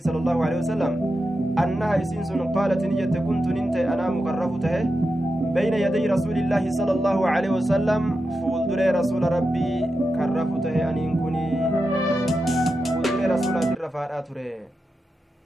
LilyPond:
<<
  \new Staff \with { instrumentName = "Soft synth lead" } { \time 4/4 \key e \minor \tempo 4 = 157 r4 d''8 e''4 g''8 r4 | r4 fis''8 e''4 d''8 r4 | r4 d''8 e''4 g''8 r4 | r4 fis''8 e''4 d''8 c''8 b'8 |
r4 d''8 e''4 g''8 r4 | r4 fis''8 e''4 d''8 r4 | r4 d''8 e''4 g''8 r4 | r4 fis''8 e''4 d''8 c''8 b'8 |
r1 | }
  \new Staff \with { instrumentName = "Violin section" } { \time 4/4 \key e \minor e''8 fis''4 e''8 d''8 e''8 fis''8 e''8 | e''8 fis''4 g''8 e''4 d''4 | e''8 fis''4 e''8 d''8 e''8 fis''8 e''8 | e''8 fis''4 g''8 e''4 d''4 |
e''8 fis''4 e''8 d''8 e''8 fis''8 e''8 | e''8 fis''4 g''8 e''4 d''4 | e''8 fis''4 e''8 d''8 e''8 fis''8 e''8 | e''8 fis''4 g''8 e''4 d''4 |
e''8 fis''4 e''8 d''8 e''8 fis''8 e''8 | }
  \new Staff \with { instrumentName = "Felt piano" } { \clef bass \time 4/4 \key e \minor e,8 b,8 e4 b8 g4 b,8 | e,8 b,8 e4 b8 g4 b,8 | e,8 b,8 e4 b8 g4 b,8 | e,8 b,8 e4 b8 g4 b,8 |
e,8 b,8 e4 b8 g4 b,8 | e,8 b,8 e4 b8 g4 b,8 | e,8 b,8 e4 b8 g4 b,8 | e,8 b,8 e4 b8 g4 b,8 |
e,8 b,8 e4 b8 g4 b,8 | }
  \new DrumStaff \with { instrumentName = "Drums" } \drummode { \time 4/4 r4 r4 r4 r4 | r4 r4 r4 r4 | r4 r4 r4 r4 | r4 r4 r4 r4 |
r4 r4 r4 r4 | r4 r4 r4 r4 | r4 r4 r4 r4 | r4 r4 r4 r4 |
hh8 hho8 hh8 hh8 <hc hh sn>4 hh8 hh8 | }
>>